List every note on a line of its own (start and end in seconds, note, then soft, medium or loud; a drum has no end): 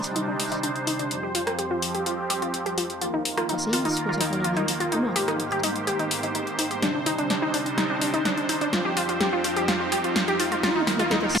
0.00 1.09 C3 medium
0.00 1.09 G3 medium
0.00 1.09 D4 medium
0.00 1.09 D#4 medium
0.00 2.98 C5 medium
0.00 riser medium
0.04 closed hi-hat medium
0.16 0.25 D#4 medium
0.16 closed hi-hat medium
0.28 0.31 D4 medium
0.40 open hi-hat medium
0.52 0.61 D#4 loud
0.52 closed hi-hat medium
0.63 0.67 D4 medium
0.63 closed hi-hat medium
0.76 closed hi-hat soft
0.87 0.96 D#4 medium
0.87 open hi-hat loud
0.99 1.03 D4 loud
0.99 closed hi-hat medium
1.11 3.00 F2 medium
1.11 3.00 F3 medium
1.11 3.00 C4 medium
1.11 3.00 G4 medium
1.11 closed hi-hat medium
1.23 1.32 G4 medium
1.35 1.39 F4 loud
1.35 open hi-hat loud
1.47 cross-stick medium
1.47 closed hi-hat soft
1.59 1.68 G4 medium
1.59 closed hi-hat medium
1.71 1.74 F4 loud
1.82 open hi-hat loud
1.95 2.03 G4 loud
1.95 closed hi-hat medium
2.06 2.10 F4 loud
2.06 closed hi-hat medium
2.30 2.39 G4 loud
2.30 open hi-hat loud
2.42 2.46 F4 loud
2.42 closed hi-hat medium
2.54 closed hi-hat medium
2.66 2.75 G4 loud
2.66 closed hi-hat soft
2.78 2.81 F4 medium
2.78 open hi-hat loud
2.90 closed hi-hat soft
3.01 4.90 D#2 medium
3.01 6.79 D#3 medium
3.01 6.79 A#3 medium
3.01 3.11 F4 loud
3.01 4.90 F4 medium
3.01 4.90 A#4 medium
3.01 closed hi-hat medium
3.14 3.17 D#4 loud
3.25 open hi-hat loud
3.37 3.46 F4 loud
3.37 cross-stick medium
3.37 closed hi-hat medium
3.49 3.53 D#4 medium
3.49 closed hi-hat medium
3.73 3.82 F4 loud
3.73 open hi-hat loud
3.85 3.89 D#4 loud
3.85 closed hi-hat medium
3.97 closed hi-hat medium
4.09 4.18 F4 medium
4.21 4.24 D#4 loud
4.21 open hi-hat loud
4.33 closed hi-hat soft
4.44 4.54 F4 medium
4.44 closed hi-hat medium
4.57 4.60 D#4 loud
4.57 closed hi-hat soft
4.68 open hi-hat loud
4.80 4.89 F4 loud
4.80 closed hi-hat soft
4.92 6.81 G#2 medium
4.92 4.96 D#4 loud
4.92 6.81 G4 medium
4.92 10.59 C5 medium
4.92 closed hi-hat medium
5.16 5.25 G4 loud
5.16 open hi-hat loud
5.28 5.31 D#4 loud
5.28 cross-stick medium
5.28 closed hi-hat medium
5.40 closed hi-hat medium
5.52 5.61 G4 loud
5.52 closed hi-hat soft
5.63 5.67 D#4 loud
5.63 open hi-hat loud
5.76 closed hi-hat medium
5.87 5.96 G4 loud
5.87 closed hi-hat medium
5.99 6.03 D#4 medium
5.99 closed hi-hat soft
6.11 open hi-hat loud
6.23 6.29 D#4 medium
6.23 closed hi-hat soft
6.35 6.44 D#4 medium
6.35 closed hi-hat medium
6.47 closed hi-hat soft
6.59 6.65 D#4 medium
6.59 open hi-hat loud
6.71 6.77 G4 medium
6.71 closed hi-hat soft
6.82 8.71 C3 medium
6.82 8.71 G3 medium
6.82 8.71 D4 medium
6.82 6.86 D4 loud
6.82 8.71 D#4 medium
6.82 snare soft
6.82 closed hi-hat medium
6.95 6.98 D4 medium
7.06 7.15 D#4 loud
7.06 open hi-hat loud
7.18 7.22 D4 loud
7.18 closed hi-hat soft
7.30 7.34 D4 medium
7.30 snare soft
7.30 closed hi-hat medium
7.42 7.51 D#4 loud
7.54 7.58 D4 loud
7.54 open hi-hat loud
7.66 7.70 D4 medium
7.66 closed hi-hat medium
7.78 7.87 D#4 loud
7.78 snare medium
7.78 closed hi-hat medium
7.90 7.93 D4 loud
8.02 8.05 D4 medium
8.02 open hi-hat loud
8.14 8.22 D#4 loud
8.14 closed hi-hat soft
8.25 8.29 D4 loud
8.25 snare medium
8.25 closed hi-hat medium
8.38 8.41 D4 medium
8.38 closed hi-hat soft
8.49 8.58 D#4 medium
8.49 open hi-hat loud
8.61 8.65 D4 loud
8.61 closed hi-hat soft
8.73 10.61 F2 medium
8.73 10.62 F3 medium
8.73 10.62 C4 medium
8.73 8.77 F4 medium
8.73 10.62 G4 medium
8.73 snare medium
8.73 closed hi-hat medium
8.85 8.94 G4 loud
8.97 9.00 F4 loud
8.97 open hi-hat loud
9.09 9.12 F4 medium
9.09 closed hi-hat medium
9.21 9.30 G4 medium
9.21 snare medium
9.21 closed hi-hat medium
9.33 9.36 F4 loud
9.44 9.48 F4 medium
9.44 open hi-hat loud
9.57 9.65 G4 loud
9.57 closed hi-hat medium
9.68 9.72 F4 loud
9.68 snare medium
9.68 closed hi-hat medium
9.80 9.84 F4 medium
9.92 10.01 G4 loud
9.92 open hi-hat loud
10.04 10.08 F4 loud
10.04 closed hi-hat soft
10.16 10.20 F4 medium
10.16 snare medium
10.16 closed hi-hat medium
10.28 10.37 G4 loud
10.28 closed hi-hat soft
10.40 10.43 F4 loud
10.40 open hi-hat loud
10.52 10.55 F4 medium
10.52 closed hi-hat medium
10.63 11.38 D#2 medium
10.63 11.38 D#3 medium
10.63 11.38 A#3 medium
10.63 11.38 F4 medium
10.63 10.73 F4 loud
10.63 11.38 A#4 medium
10.63 snare medium
10.63 closed hi-hat medium
10.76 10.79 D#4 loud
10.87 10.91 D#4 medium
10.87 snare medium
10.87 open hi-hat loud
10.99 11.08 F4 loud
10.99 closed hi-hat medium
11.11 11.15 D#4 loud
11.11 snare medium
11.11 closed hi-hat medium
11.23 11.27 D#4 medium